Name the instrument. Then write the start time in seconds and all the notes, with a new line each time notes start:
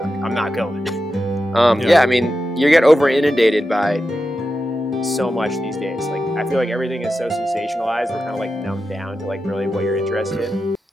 steel-string acoustic guitar
Already playing: G4
0.03 G2 G3 C4
0.31 A4
0.58 G3
0.86 A4
1.13 G2 G3 G4 B4
1.69 G3
2.22 F3 C4 F4 A4
2.75 C5
3.00 D5
3.04 C4
3.26 D5
3.59 F4
3.83 E3 C5
4.09 D3 A#4
4.38 C3 E4
4.92 G4
5.20 G3
5.46 A4
5.73 A#4
5.98 D3 G4
6.26 E3
6.50 F3 C5
7.04 E5
7.30 F4 F5
7.57 F5
7.85 C5
8.09 C3 D5
8.37 C5
8.64 G2 C4
9.19 A4
9.44 G3 C4
9.72 G2 G3 G4 B4
9.99 D5
10.25 B4
10.52 G3 G4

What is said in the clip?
Like I'm not going. um, yeah. yeah, I mean, you get over inundated by so much these days. Like I feel like everything is so sensationalized. We're kind of like numbed down to like really what you're interested in.